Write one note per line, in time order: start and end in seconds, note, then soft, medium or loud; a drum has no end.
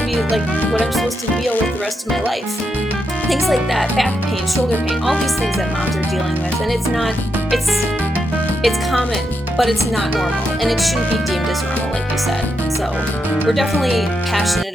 0.13 0.59 D#2 medium
0.13 0.41 C3 medium
0.13 0.41 C4 medium
0.13 0.30 D4 medium
0.13 0.41 C5 medium
0.13 high bongo soft
0.13 high conga soft
0.13 high timbale medium
0.13 short guiro medium
0.29 0.46 D#4 medium
0.29 high bongo medium
0.29 high conga soft
0.29 low conga medium
0.29 high timbale medium
0.29 long guiro medium
0.47 0.74 D#3 medium
0.47 0.74 D#4 medium
0.47 0.92 G4 loud
0.47 0.75 D#5 medium
0.47 high bongo soft
0.47 high conga soft
0.47 low conga medium
0.62 0.93 D2 medium
0.62 high bongo soft
0.62 low bongo medium
0.62 high conga medium
0.62 high timbale medium
0.62 low timbale medium
0.62 short guiro medium
0.78 0.93 C3 medium
0.78 0.93 C4 medium
0.78 0.93 C5 medium
0.78 high conga medium
0.78 high timbale loud
0.78 short guiro medium
0.94 1.07 D2 loud
0.94 1.06 C4 medium
0.94 1.06 D4 loud
0.94 1.06 F4 medium
0.94 1.05 F4 loud
0.94 low bongo loud
0.94 high conga loud
0.94 high timbale loud
0.94 long guiro loud
1.27 1.40 D2 medium
1.27 1.39 C4 medium
1.27 1.39 D4 loud
1.27 1.39 F4 medium
1.27 1.38 F4 medium
1.27 low bongo loud
1.27 high conga loud
1.27 high timbale loud
1.27 long guiro loud
1.60 1.73 C#2 medium
1.60 1.71 B3 loud
1.60 1.71 C#4 loud
1.60 1.71 F4 loud
1.60 1.69 F4 medium
1.60 low bongo loud
1.60 high conga medium
1.60 high timbale loud
1.60 long guiro loud
2.09 2.22 C#2 medium
2.09 2.21 B3 loud
2.09 2.20 C#4 medium
2.09 2.21 F4 medium
2.09 2.18 F4 loud
2.09 low bongo loud
2.09 high conga medium
2.09 high timbale loud
2.09 long guiro loud
2.26 high bongo medium
2.26 high conga soft
2.26 high timbale loud
2.26 long guiro medium
2.43 2.56 G#3 medium
2.43 2.56 G#4 medium
2.43 2.57 G#5 medium
2.43 high bongo soft
2.43 high conga soft
2.58 2.73 D#4 medium
2.58 2.91 G#4 loud
2.58 2.73 D#5 medium
2.58 2.74 D#6 medium
2.58 high bongo medium
2.58 high conga loud
2.58 high timbale medium
2.58 low timbale medium
2.58 short guiro medium
2.74 3.21 C2 medium
2.74 3.02 G#3 medium
2.74 3.03 G#4 medium
2.74 3.03 G#5 medium
2.74 high bongo soft
2.74 high conga soft
2.74 high timbale medium
2.74 short guiro medium
2.91 3.01 G4 medium
2.91 high bongo medium
2.91 high conga soft
2.91 low conga medium
2.91 high timbale medium
2.91 long guiro medium
3.08 3.35 D#4 medium
3.08 3.39 F4 loud
3.08 3.35 D#5 medium
3.08 3.35 D#6 medium
3.08 high bongo soft
3.08 high conga soft
3.23 4.00 A#1 medium
3.23 high bongo soft
3.23 low bongo medium
3.23 high conga medium
3.23 high timbale medium
3.23 low timbale medium
3.23 short guiro medium
3.40 3.54 F#3 medium
3.40 3.54 F#4 medium
3.40 3.76 F#4 loud
3.40 3.54 F#5 medium
3.40 high conga medium
3.40 high timbale loud
3.40 short guiro medium
3.56 3.84 D3 medium
3.56 3.84 D4 medium
3.56 3.84 D5 medium
3.56 high bongo medium
3.56 high conga soft
3.56 long guiro medium
3.72 3.90 D4 medium
3.72 high bongo soft
3.72 high conga soft
3.72 high timbale medium
3.89 4.17 G#3 medium
3.89 4.52 C#4 medium
3.89 4.17 G#4 medium
3.89 4.17 G#5 medium
3.89 high bongo medium
3.89 high conga medium
3.89 high timbale medium
3.89 low timbale medium
3.89 short guiro medium
4.05 4.36 F#2 medium
4.05 high bongo soft
4.05 high conga soft
4.05 short guiro medium
4.21 4.36 D3 medium
4.21 4.36 D4 medium
4.21 4.37 D5 medium
4.21 high bongo medium
4.21 high conga soft
4.21 high timbale medium
4.21 long guiro medium
4.39 4.54 E2 medium
4.39 4.66 F#3 medium
4.39 4.67 F#4 medium
4.39 4.67 F#5 medium
4.39 high bongo soft
4.39 high conga soft
4.39 high timbale medium
4.55 5.32 D#2 medium
4.55 high bongo soft
4.55 low bongo medium
4.55 high conga medium
4.55 high timbale medium
4.55 low timbale medium
4.55 short guiro medium
4.71 4.99 D#3 medium
4.71 5.00 D#4 medium
4.71 5.00 D#5 medium
4.71 high conga medium
4.71 short guiro medium
4.88 4.97 A#4 loud
4.88 high bongo medium
4.88 high timbale loud
4.88 long guiro medium
5.05 5.18 G3 medium
5.05 5.18 G4 medium
5.05 5.36 G4 loud
5.05 5.19 G5 medium
5.05 high bongo soft
5.05 high conga soft
5.20 5.35 D#4 medium
5.20 5.35 D#5 medium
5.20 5.35 D#6 medium
5.20 high bongo medium
5.20 high conga medium
5.20 high timbale medium
5.20 low timbale medium
5.20 short guiro medium
5.37 5.83 A#1 loud
5.37 5.65 G3 medium
5.37 5.55 F4 medium
5.37 5.65 G4 medium
5.37 5.65 G5 medium
5.37 high conga soft
5.37 high timbale medium
5.37 short guiro medium
5.54 5.71 D#4 loud
5.54 high bongo medium
5.54 high conga soft
5.54 low conga medium
5.54 high timbale loud
5.54 long guiro medium
5.71 5.97 D#3 medium
5.71 5.98 G5 medium
5.71 5.97 D#6 medium
5.71 high bongo soft
5.71 high conga soft
5.75 6.03 D4 medium
5.86 6.63 D#2 medium
5.86 high bongo soft
5.86 low bongo medium
5.86 high conga medium
5.86 high timbale medium
5.86 low timbale medium
5.86 short guiro medium
6.03 6.17 G3 medium
6.03 6.17 G4 medium
6.03 6.17 G5 medium
6.03 high conga medium
6.03 high timbale medium
6.03 short guiro medium
6.07 6.36 D#4 medium
6.20 6.47 D#3 medium
6.20 6.47 D#4 medium
6.20 6.47 D#5 medium
6.20 high bongo medium
6.20 high conga soft
6.20 long guiro medium
6.36 high bongo soft
6.36 high conga soft
6.36 high timbale medium
6.52 6.79 A#3 medium
6.52 6.79 A#4 medium
6.52 6.80 A#5 medium
6.52 high bongo medium
6.52 high conga loud
6.52 high timbale medium
6.52 low timbale medium
6.52 short guiro medium
6.68 6.99 A#1 medium
6.68 high bongo soft
6.68 high conga soft
6.68 short guiro medium
6.85 6.98 D#3 medium
6.85 6.98 D#4 medium
6.85 6.99 D#5 medium
6.85 high bongo medium
6.85 high conga soft
6.85 high timbale loud
6.85 long guiro medium
7.01 7.17 A#1 medium
7.01 7.29 G3 medium
7.01 7.29 G4 medium
7.01 7.29 G5 medium
7.01 high bongo soft
7.01 high conga soft
7.01 high timbale medium
7.17 7.94 G#1 medium
7.17 high bongo soft
7.17 low bongo medium
7.17 high conga medium
7.17 low timbale medium
7.17 short guiro medium
7.34 7.61 D#3 medium
7.34 7.61 D#4 medium
7.34 7.61 D#5 medium
7.34 high conga medium
7.34 low timbale loud
7.34 short guiro medium
7.50 7.59 C5 loud
7.50 high bongo medium
7.50 high conga soft
7.50 high timbale loud
7.50 long guiro medium
7.67 7.80 G3 medium
7.67 7.80 G4 medium
7.67 7.98 G#4 loud
7.67 7.81 G5 medium
7.67 high bongo soft
7.67 high conga soft
7.83 7.97 D#4 medium
7.83 7.97 D#5 medium
7.83 7.97 D#6 medium
7.83 high bongo medium
7.83 high conga medium
7.83 high timbale medium
7.83 low timbale medium
7.83 short guiro medium
7.99 8.45 D#2 medium
7.99 8.27 G3 medium
7.99 8.07 G4 medium
7.99 8.27 G4 medium
7.99 8.27 G5 medium
7.99 high conga soft
7.99 high timbale medium
7.99 short guiro medium
8.15 8.23 F4 medium
8.15 high bongo medium
8.15 high conga soft
8.15 low conga medium
8.15 high timbale medium
8.15 long guiro medium
8.32 8.63 D#4 loud
8.32 8.59 D#4 medium
8.32 8.59 D#5 medium
8.32 8.60 D#6 medium
8.32 high bongo soft
8.32 high conga soft
8.32 low conga medium
8.48 9.25 C#2 medium
8.48 high bongo soft
8.48 low bongo medium
8.48 high conga medium
8.48 high timbale medium
8.48 low timbale medium
8.48 short guiro medium
8.64 8.79 G#3 medium
8.64 8.96 F4 medium
8.64 8.79 G#4 medium
8.64 8.79 G#5 medium
8.64 high conga medium
8.64 high timbale medium
8.64 short guiro medium
8.81 9.09 F3 medium
8.81 9.09 F4 medium
8.81 9.09 F5 medium
8.81 high bongo medium
8.81 high conga soft
8.81 long guiro medium
8.98 high bongo soft
8.98 high conga soft
8.98 high timbale medium
9.14 9.42 B3 medium
9.14 9.42 B4 medium
9.14 9.42 B5 medium
9.14 high bongo medium
9.14 high conga medium
9.14 high timbale medium
9.14 low timbale medium
9.14 short guiro medium
9.31 9.61 C#2 medium
9.31 high bongo soft
9.31 high conga soft
9.31 short guiro medium
9.47 9.61 F3 medium
9.47 9.61 F4 medium
9.47 9.61 F5 medium
9.47 high bongo medium
9.47 high conga soft
9.47 high timbale medium
9.47 long guiro medium
9.63 9.79 C#2 medium
9.63 9.91 G#3 medium
9.63 9.91 G#4 medium
9.63 9.91 G#5 medium
9.63 high bongo soft
9.63 high conga soft
9.63 high timbale medium
9.80 10.56 C2 medium
9.80 high bongo soft
9.80 low bongo medium
9.80 high conga medium
9.80 high timbale loud
9.80 low timbale medium
9.80 short guiro medium
9.96 10.24 D#3 medium
9.96 10.24 D#4 medium
9.96 10.24 D#5 medium
9.96 high conga medium
9.96 short guiro medium
10.13 10.29 A#4 loud
10.13 high bongo medium
10.13 high conga soft
10.13 high timbale loud
10.13 long guiro medium
10.29 10.43 G3 medium
10.29 10.43 G4 medium
10.29 10.39 G4 loud
10.29 10.43 G5 medium
10.29 high bongo soft
10.29 high conga soft
10.45 10.59 D#4 medium
10.45 10.59 D#5 medium
10.45 10.60 D#6 medium
10.45 high bongo medium
10.45 high conga medium
10.45 high timbale medium
10.45 low timbale medium
10.45 short guiro medium
10.49 10.56 D#4 medium
10.62 11.08 A1 medium
10.62 10.89 E3 medium
10.62 10.79 D4 medium
10.62 10.89 E4 medium
10.62 10.90 E5 medium
10.62 high bongo soft
10.62 high conga soft
10.62 high timbale medium
10.62 short guiro medium
10.78 10.95 E4 loud
10.78 high bongo medium
10.78 high conga soft
10.78 low conga medium
10.78 high timbale medium
10.78 long guiro medium
10.95 11.22 C#4 medium
10.95 11.26 D#4 loud
10.95 11.22 C#5 medium
10.95 11.22 C#6 medium
10.95 high bongo soft
10.95 high conga soft
11.11 11.88 D2 medium
11.11 high bongo soft
11.11 low bongo medium
11.11 high conga medium
11.11 high timbale medium
11.11 low timbale medium
11.11 short guiro medium
11.27 11.41 F3 medium
11.27 11.59 D4 medium
11.27 11.41 F4 medium
11.27 11.41 F5 medium
11.27 high conga medium
11.27 high timbale medium
11.27 short guiro medium
11.44 11.71 D3 medium
11.44 11.71 D4 medium
11.44 11.71 D5 medium
11.44 high bongo medium
11.44 high conga soft
11.44 long guiro medium
11.60 11.92 C4 medium
11.60 high bongo soft
11.60 high conga soft
11.60 high timbale medium
11.76 12.04 A3 medium
11.76 12.04 A4 medium
11.76 12.05 A5 medium
11.76 high bongo medium
11.76 high conga loud
11.76 high timbale medium
11.76 low timbale medium
11.76 short guiro medium
11.93 12.39 G1 loud
11.93 12.55 B3 medium
11.93 high bongo soft
11.93 high conga soft
11.93 short guiro medium
12.09 12.23 D3 medium
12.09 12.23 D4 medium
12.09 12.24 D5 medium
12.09 high bongo medium
12.09 high conga soft
12.09 high timbale medium
12.09 long guiro medium
12.26 12.53 F3 medium
12.26 12.53 F4 medium
12.26 12.53 F5 medium
12.26 high bongo soft
12.26 high conga soft
12.26 high timbale medium
12.41 13.19 C2 medium
12.41 high bongo soft
12.41 low bongo medium
12.41 high conga medium
12.41 low timbale medium
12.41 short guiro medium
12.58 12.72 D#3 medium
12.58 12.72 D#4 medium
12.58 12.73 D#5 medium
12.58 high conga medium
12.58 low timbale medium
12.58 short guiro medium
12.75 high bongo medium
12.75 high conga soft
12.75 high timbale loud
12.75 long guiro medium
12.79 12.86 C3 loud
12.92 13.09 D#3 loud
12.92 13.19 G3 medium
12.92 13.19 G4 medium
12.92 13.19 G5 medium
12.92 high bongo soft
12.92 high conga soft
13.07 high bongo medium
13.07 high conga medium
13.07 high timbale medium
13.07 low timbale medium
13.07 short guiro medium
13.12 13.26 D3 medium
13.23 13.70 G2 medium
13.23 13.51 D#3 medium
13.23 13.51 D#4 loud
13.23 13.51 D#5 medium
13.23 high conga soft
13.23 high timbale medium
13.23 short guiro medium
13.28 13.42 D3 medium
13.40 13.50 D#3 loud
13.40 high bongo medium
13.40 high conga soft
13.40 low conga medium
13.40 high timbale loud
13.40 long guiro medium
13.57 13.85 G3 medium
13.57 14.05 G3 loud
13.57 13.85 G4 medium
13.57 13.85 G5 medium
13.57 high bongo soft
13.57 high conga soft
13.57 low conga medium
13.73 14.50 F2 medium
13.73 high bongo soft
13.73 low bongo medium
13.73 high conga medium
13.73 high timbale medium
13.73 low timbale medium
13.73 short guiro medium
13.89 14.04 F3 medium
13.89 14.04 F4 medium
13.89 14.04 F5 medium
13.89 high conga medium
13.89 high timbale medium
13.89 short guiro medium
14.05 14.33 F3 medium
14.05 14.63 F3 loud
14.05 14.34 F4 medium
14.05 14.34 F5 medium
14.05 high bongo medium
14.05 high conga soft
14.05 long guiro medium
14.23 high bongo soft
14.23 high conga soft
14.23 high timbale medium
14.38 14.53 G#3 medium
14.38 14.53 G#4 medium
14.38 14.53 G#5 medium
14.38 high bongo medium
14.38 high conga medium
14.38 high timbale medium
14.38 low timbale medium
14.38 short guiro medium
14.55 14.63 A#1 loud
14.55 14.63 F3 medium
14.55 14.63 F4 medium
14.55 14.63 F5 medium
14.55 high conga soft
14.55 short guiro medium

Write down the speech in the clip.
to be like what i'm supposed to deal with the rest of my life? Things like that back pain shoulder pain all these things that moms are dealing with. And it's not it's it's common but it's not normal and it shouldn't be deemed as normal like you said. So mm-hmm. we're definitely mm-hmm. passionate